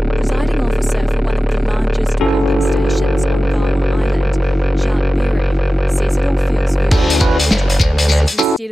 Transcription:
Already playing: D1 C#4 E4 F#4 A4
2.21 F#1 C#4 E4 F#4 A4
6.91 D2 C#4 E4 F#4 A4, kick, crash, shekere
7.10 closed hi-hat, shekere
7.20 C#4 E4 F#4 B4, kick, shekere
7.39 closed hi-hat, shekere
7.50 F#1, snare, shekere
7.70 closed hi-hat
7.80 D2, kick, shekere
7.98 cross-stick, closed hi-hat, shekere
8.04 cross-stick
8.09 cross-stick, shekere
8.18 cross-stick
8.28 closed hi-hat
8.38 C#4 E4 F#4 A4, shekere

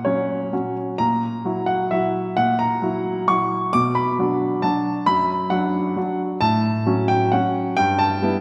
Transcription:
Already playing: A#2 F#5
0.05 F#3 C#4 F#4 C#5
0.53 F#3 C#4 F#4
0.98 A#2 A#5
1.45 F#3 E4 F#4
1.66 F#5
1.91 F#3 E4 F#4 E5
2.37 A#2 F#5
2.59 A#5
2.82 F#3 E4 F#4
3.28 F#3 E4 F#4 C#6
3.73 B2 D6
3.95 B5
4.19 F#3 D4 F#4
4.62 F#3 D4 F#4 A5
5.06 F#2 B5
5.50 F#3 D4 F#4 F#5
5.96 F#3 D4 F#4
6.41 A2 A5
6.86 F#3 C#4 F#4
7.08 G5
7.32 F#3 C#4 F#4 F#5
7.77 G2 G5
7.99 A5
8.22 G3 B3 E4

